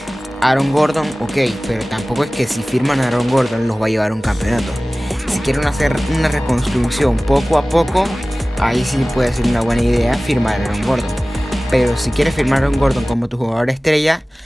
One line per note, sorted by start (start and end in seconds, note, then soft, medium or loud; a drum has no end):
0.00 0.41 G#1 medium
0.00 4.20 G#3 medium
0.00 3.54 B3 medium
0.00 4.20 D#4 medium
0.00 3.54 G#4 medium
0.00 4.20 A#4 medium
0.00 4.20 B4 medium
0.00 3.54 D#5 medium
0.00 3.54 A#5 medium
0.00 riser medium
0.08 snare medium
0.08 closed hi-hat medium
0.25 closed hi-hat loud
0.42 0.93 B1 medium
0.42 closed hi-hat medium
0.60 snare medium
0.60 closed hi-hat loud
0.77 snare medium
0.77 closed hi-hat medium
0.94 1.28 G#1 loud
0.94 closed hi-hat loud
1.03 snare medium
1.12 closed hi-hat medium
1.29 1.45 G#1 loud
1.29 snare medium
1.29 closed hi-hat loud
1.46 1.80 G#1 medium
1.46 snare medium
1.46 closed hi-hat medium
1.64 snare medium
1.64 closed hi-hat medium
1.64 shaker medium
1.81 2.32 B1 loud
1.81 snare medium
1.81 closed hi-hat medium
1.98 snare medium
1.98 closed hi-hat loud
1.98 shaker medium
2.16 snare medium
2.16 closed hi-hat medium
2.33 2.66 B1 loud
2.33 snare medium
2.33 closed hi-hat loud
2.33 shaker medium
2.42 shaker soft
2.50 snare medium
2.50 closed hi-hat medium
2.68 3.18 G#1 medium
2.68 snare medium
2.68 closed hi-hat loud
2.68 shaker medium
2.85 snare medium
2.85 closed hi-hat medium
2.94 snare medium
3.02 snare medium
3.02 closed hi-hat medium
3.02 shaker medium
3.11 snare medium
3.20 3.36 F#1 medium
3.20 snare loud
3.20 closed hi-hat medium
3.28 snare medium
3.37 3.54 G#1 loud
3.37 snare loud
3.37 closed hi-hat medium
3.37 shaker medium
3.46 snare medium
4.24 4.57 G#1 medium
4.24 13.14 G#3 medium
4.24 13.14 B3 medium
4.24 13.14 D#4 medium
4.24 13.14 A#4 medium
4.24 9.76 B4 medium
4.24 kick loud
4.24 closed hi-hat medium
4.24 crash loud
4.24 shaker medium
4.41 13.14 G#4 medium
4.41 kick loud
4.41 closed hi-hat loud
4.41 shaker soft
4.56 5.09 B1 loud
4.56 13.14 D#5 medium
4.56 snare loud
4.56 closed hi-hat medium
4.56 shaker medium
4.63 7.42 A#5 medium
4.67 shaker soft
4.76 closed hi-hat medium
4.93 closed hi-hat medium
4.93 shaker soft
5.10 5.44 B1 loud
5.10 kick medium
5.10 closed hi-hat loud
5.19 shaker medium
5.28 snare loud
5.28 closed hi-hat medium
5.28 shaker medium
5.45 5.96 G#1 loud
5.45 closed hi-hat loud
5.54 shaker medium
5.62 kick loud
5.62 closed hi-hat medium
5.62 shaker medium
5.80 kick loud
5.80 closed hi-hat medium
5.80 shaker soft
5.97 6.48 B1 loud
5.97 snare loud
5.97 closed hi-hat medium
5.97 shaker medium
6.06 shaker soft
6.15 closed hi-hat loud
6.23 snare soft
6.32 closed hi-hat medium
6.32 shaker soft
6.49 6.83 G#1 loud
6.49 kick medium
6.49 closed hi-hat loud
6.58 shaker medium
6.67 snare loud
6.67 closed hi-hat medium
6.67 shaker soft
6.75 kick medium
6.75 shaker soft
6.84 7.00 G#1 loud
6.84 closed hi-hat loud
6.93 shaker medium
7.01 7.35 G#1 medium
7.01 kick loud
7.01 closed hi-hat medium
7.01 shaker medium
7.19 kick loud
7.19 closed hi-hat medium
7.19 shaker soft
7.36 7.87 B1 medium
7.36 10.19 F#5 medium
7.36 snare loud
7.36 closed hi-hat medium
7.36 shaker soft
7.45 shaker soft
7.53 closed hi-hat loud
7.71 closed hi-hat medium
7.71 shaker soft
7.88 8.21 B1 loud
7.88 kick medium
7.88 closed hi-hat loud
7.97 shaker medium
8.05 snare loud
8.05 closed hi-hat medium
8.05 shaker soft
8.23 8.73 G#1 loud
8.23 closed hi-hat loud
8.31 shaker medium
8.40 kick loud
8.40 closed hi-hat medium
8.40 shaker soft
8.57 kick loud
8.57 closed hi-hat medium
8.57 shaker soft
8.75 9.08 B1 loud
8.75 snare loud
8.75 closed hi-hat medium
8.75 shaker soft
8.83 shaker soft
8.92 closed hi-hat medium
9.01 snare soft
9.09 9.43 D#1 loud
9.09 closed hi-hat medium
9.09 shaker soft
9.27 kick medium
9.27 closed hi-hat medium
9.35 shaker medium
9.44 9.77 G#1 loud
9.44 snare loud
9.44 closed hi-hat medium
9.44 shaker soft
9.53 kick medium
9.53 shaker soft
9.61 closed hi-hat loud
9.70 shaker medium
9.79 10.12 G#1 loud
9.79 13.14 D#5 medium
9.79 kick loud
9.79 closed hi-hat medium
9.79 shaker soft
9.96 kick loud
9.96 closed hi-hat medium
9.96 shaker soft
10.13 10.64 B1 medium
10.13 snare loud
10.13 closed hi-hat medium
10.13 shaker soft
10.17 12.97 A#5 medium
10.22 shaker soft
10.31 closed hi-hat medium
10.48 closed hi-hat medium
10.48 shaker soft
10.65 10.99 B1 loud
10.65 kick medium
10.65 closed hi-hat medium
10.74 shaker medium
10.83 snare loud
10.83 closed hi-hat medium
10.83 shaker soft
11.00 11.51 G#1 loud
11.00 closed hi-hat medium
11.09 shaker medium
11.17 kick loud
11.17 closed hi-hat medium
11.17 shaker medium
11.35 kick loud
11.35 closed hi-hat medium
11.35 shaker soft
11.52 12.03 B1 medium
11.52 snare loud
11.52 closed hi-hat medium
11.52 shaker medium
11.61 shaker soft
11.69 closed hi-hat medium
11.78 snare soft
11.87 closed hi-hat medium
11.87 shaker soft
12.04 12.37 G#1 loud
12.04 kick medium
12.04 closed hi-hat medium
12.13 shaker medium
12.22 snare loud
12.22 closed hi-hat medium
12.22 shaker soft
12.30 kick medium
12.30 shaker soft
12.39 12.55 G#1 loud
12.39 closed hi-hat medium
12.48 shaker medium
12.56 12.89 G#1 loud
12.56 kick loud
12.56 closed hi-hat medium
12.56 shaker medium
12.73 kick loud
12.73 closed hi-hat medium
12.73 shaker soft
12.91 13.14 B1 loud
12.91 13.14 F#5 medium
12.91 snare loud
12.91 closed hi-hat medium
12.91 shaker medium
13.00 shaker soft
13.08 closed hi-hat medium